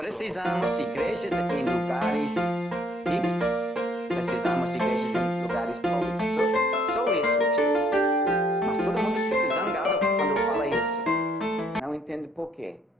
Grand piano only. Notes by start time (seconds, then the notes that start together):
0.45 F3 F4 F5
0.62 A#3 A#4 D5
0.97 A#3 A#4 C5
1.31 F3 F4 F5
1.49 A#3 A#4 C5
1.66 F3 F4 F5
2.01 A3 A4 C5
2.36 F3 F4 F5
2.71 A#3 A#4 C5
3.06 F3 F4 F5
3.23 F3 F4 F5
3.40 A#3 A#4 D5
3.76 A#3 A#4 C5
4.10 F3 F4 F5
4.28 A#3 A#4 C5
4.45 F3 F4 F5
4.79 A3 A4 C5
5.14 F3 F4 F5
5.49 A#3 A#4 C5
5.84 F3 F4 F5
6.01 F3 F4
6.19 A3 A4
6.53 C4 C5
6.88 F4 F5
7.23 A#3 A#4
7.58 D4 D5
7.75 F4 F5
7.92 D4 D5
8.26 F3 F4
8.62 A3 A4
8.79 F3 F4
8.97 A3 A4
9.31 C4 C5
9.66 F4 F5
10.01 G3 G4
10.36 A#3 A#4
10.54 E4 E5
10.71 A#3 A#4
11.06 E3 E4
11.41 A3 A4
11.58 E3 E4
11.75 A3 A4